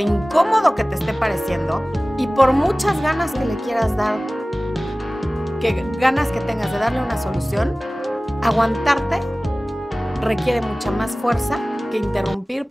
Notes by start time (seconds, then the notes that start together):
0.05 C#2 G#3 D#4 F4, kick, closed hi-hat
0.31 C#4 D#4 F4 C5, closed hi-hat
0.53 G#4, closed hi-hat
0.78 C#2, closed hi-hat
1.00 A#4, muted clean electric guitar stroke, snare, closed hi-hat
1.24 C#4 D#4 F4 C#5, closed hi-hat
1.48 F#1, closed hi-hat
1.72 closed hi-hat
1.93 A3 C#4 D#4 G#4 G#5, kick, closed hi-hat
2.19 closed hi-hat
2.41 F#1 C#4 D#4 F#4 A4, closed hi-hat
2.65 C#2, closed hi-hat
2.88 snare, closed hi-hat
3.12 C#4 D#4 F#4 A4, closed hi-hat
3.33 G#1 A#3 C4 D#4 F#4 G#4 A#4, closed hi-hat
3.59 closed hi-hat
3.82 G#1 F#4, kick, closed hi-hat
4.06 C4 F#4 G#4 C5, closed hi-hat
4.28 A#4, closed hi-hat
4.53 G#1, snare, closed hi-hat
4.75 G#4, muted clean electric guitar stroke, snare, closed hi-hat
4.99 C4 F#4 G#4 A#4, closed hi-hat
5.23 D#2, kick, closed hi-hat
5.47 closed hi-hat
5.68 F#3 A#3 C#4 A#4, kick, snare, closed hi-hat
5.94 closed hi-hat
6.16 A#1 D#4 F4 F#4 C#5, kick, closed hi-hat
6.41 closed hi-hat
6.63 F#5, snare, closed hi-hat
6.87 A#1 D#4 F4 F#4 G#4, closed hi-hat
7.10 C#2 D#5, closed hi-hat, high tom
7.34 C#2, closed hi-hat, mid tom
7.50 F#4
7.56 C#2 G#3 D#4 F4 C5, kick, closed hi-hat
7.80 C#4 D#4 F4 C5, closed hi-hat
8.04 G#4, closed hi-hat
8.28 C#2, closed hi-hat
8.50 A#4, muted clean electric guitar stroke, snare, closed hi-hat
8.74 C#4 D#4 F4 C5, closed hi-hat
8.98 F#1, closed hi-hat
9.22 closed hi-hat
9.43 A3 C#4 D#4 G#4 G#5, kick, closed hi-hat
9.69 closed hi-hat
9.91 F#1 C#4 D#4 F#4 A4, closed hi-hat
10.15 C#2, closed hi-hat
10.38 snare, closed hi-hat
10.62 C#4 D#4 F#4 A4, closed hi-hat
10.84 G#1 A#3 C4 D#4 F#4 G#4 A#4, closed hi-hat
11.10 closed hi-hat
11.32 G#1 G#4, kick, closed hi-hat
11.56 C4 F#4 G#4 A#4, closed hi-hat
11.79 A#4, closed hi-hat
12.03 G#1, closed hi-hat
12.25 muted clean electric guitar stroke, snare, closed hi-hat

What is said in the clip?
incómodo que te esté pareciendo y por muchas ganas que le quieras dar, que ganas que tengas de darle una solución, aguantarte requiere mucha más fuerza que interrumpir